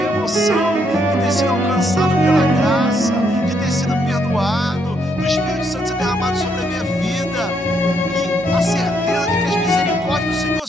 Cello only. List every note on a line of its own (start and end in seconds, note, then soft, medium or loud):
0.00 0.13 F#4 medium
0.34 0.55 G#4 medium
0.54 0.74 E4 medium
0.75 0.79 D#4 medium
0.85 0.96 C#4 medium
0.94 1.16 D4 medium
1.14 1.25 B3 medium
1.26 1.30 D4 medium
1.35 1.55 C#4 medium
1.55 1.75 B3 medium
1.96 2.15 F#4 medium
2.17 2.40 D#4 medium
2.39 2.51 C#4 medium
2.49 2.60 B3 medium
2.59 2.79 C#4 medium
2.80 3.00 B3 medium
3.01 3.24 A#3 medium
3.22 3.32 G#3 medium
3.33 3.37 B3 soft
3.43 3.88 B3 medium
3.86 4.73 A#3 soft
5.18 5.26 D#4 soft
5.38 5.49 F#4 soft
5.48 5.58 E4 soft
5.59 5.78 D#4 soft
5.79 5.99 F#4 soft
6.00 6.08 G#4 soft
6.21 6.43 F#4 soft
6.41 6.62 E4 soft
6.63 6.71 D#4 soft
6.84 8.44 C#4 soft
8.47 8.55 E4 soft
8.67 8.76 G#4 soft
8.77 8.81 F#4 soft
8.88 9.10 E4 medium
9.08 9.29 G#4 soft
9.28 9.48 A#4 medium
9.48 9.68 G#4 medium
9.68 9.76 F#4 soft
9.89 9.97 E4 medium
10.09 10.60 D#4 medium